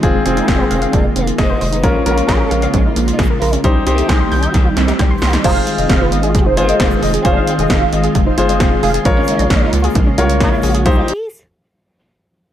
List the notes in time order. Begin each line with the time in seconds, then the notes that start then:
Already playing: D#3 G#3 F4
0.03 F1 G#3 A#3 C4 F4 G#4, kick, closed hi-hat
0.14 G#3
0.26 F1 C4 F4 G#4, closed hi-hat
0.37 F4, closed hi-hat
0.48 F1 G#4, kick, snare, closed hi-hat
0.59 C5
0.71 F1 F5, closed hi-hat
0.82 F5, closed hi-hat
0.93 F1 G#3, kick, closed hi-hat
1.05 G#3
1.16 F1 C4, closed hi-hat
1.27 F4, closed hi-hat
1.38 F1 G#4 D#5, kick, snare, closed hi-hat
1.50 C5
1.61 F1 C5, open hi-hat
1.72 D#4, closed hi-hat
1.84 A#1 C#3 G#3 A#3 C#4 F4 A#4, kick, closed hi-hat
1.95 G#3
2.06 A#1 A#3 C#4 F4 A#4, closed hi-hat
2.17 F4, closed hi-hat
2.29 A#1 G#4, kick, snare, closed hi-hat
2.40 A#4
2.51 A#1 F5, closed hi-hat
2.62 F5, closed hi-hat
2.74 A#1 G#3, kick, closed hi-hat
2.85 G#3
2.96 A#1 A#3, closed hi-hat
3.08 F4, closed hi-hat
3.19 A#1 G#4, kick, snare, closed hi-hat
3.30 A#4
3.41 A#1 A#4, open hi-hat
3.53 C#4, closed hi-hat
3.64 C2 D#3 G3 C4 D#4 G4 C5, kick, closed hi-hat
3.75 G3
3.87 C2 C4 D#4 G4 C5, closed hi-hat
3.98 G4, closed hi-hat
4.09 C2 G5, kick, snare, closed hi-hat
4.20 C6
4.32 C2 G6, open hi-hat
4.43 G6, closed hi-hat
4.54 C2 G3, kick, snare, closed hi-hat
4.65 G3
4.77 C2 C4, snare, closed hi-hat
4.88 G4, snare, closed hi-hat
4.99 C2 G5, kick, snare, closed hi-hat
5.11 C6
5.22 C2 C6, snare, open hi-hat
5.33 D#4, snare, closed hi-hat
5.44 F1 D#3 G#3 C4 F4 G#4 C5 F5, kick, closed hi-hat, crash
5.56 D#4
5.67 G#3, closed hi-hat
5.78 F1 D#5, closed hi-hat
5.89 F1 C4 F5, kick, snare, closed hi-hat
6.01 F4
6.12 G#1 D#5, closed hi-hat
6.23 G#4, closed hi-hat
6.35 F1 G#3, kick, closed hi-hat
6.46 D#4 C5
6.57 G1 G#3 F4 G#4 C5, closed hi-hat
6.69 D#5, closed hi-hat
6.80 F1 C4 C5, kick, snare, closed hi-hat
6.91 F4
7.02 F1 G#4 D#5, open hi-hat
7.14 G#4, closed hi-hat
7.25 F1 G#3 F4 G#4 C5 F5, kick, closed hi-hat
7.36 D#4
7.47 G#3, closed hi-hat
7.59 F1 D#5, closed hi-hat
7.70 F1 C4 F5, kick, snare, closed hi-hat
7.81 F4
7.92 G#1 D#5, closed hi-hat
8.04 G#4, closed hi-hat
8.15 F1 G#3, kick, closed hi-hat
8.26 D#4 C5
8.38 G1 G#3 F4 G#4 C5, closed hi-hat
8.49 D#5, closed hi-hat
8.60 F1 C4, kick, snare, closed hi-hat
8.71 F4
8.83 F1 G#4 F5, open hi-hat
8.94 G#4, closed hi-hat
9.05 A#1 C#3 G#3 A#3 F4 A#4 C#5, kick, closed hi-hat
9.17 C#4
9.28 G#3, closed hi-hat
9.39 A#1, closed hi-hat
9.50 A#1 A#3, kick, snare, closed hi-hat
9.62 F4
9.73 C#2, closed hi-hat
9.84 G#4, closed hi-hat
9.95 A#1 G#3, kick, closed hi-hat
10.07 C#4
10.18 C2 G#3 F4 A#4 C#5, closed hi-hat
10.30 closed hi-hat
10.40 A#1 A#3, kick, snare, closed hi-hat
10.52 F4
10.63 A#1 G#4, open hi-hat
10.74 G#4, closed hi-hat
10.86 C2 D#3 G3 C4 D#4 G4 C5, kick, closed hi-hat
10.97 D#4
11.08 G3, closed hi-hat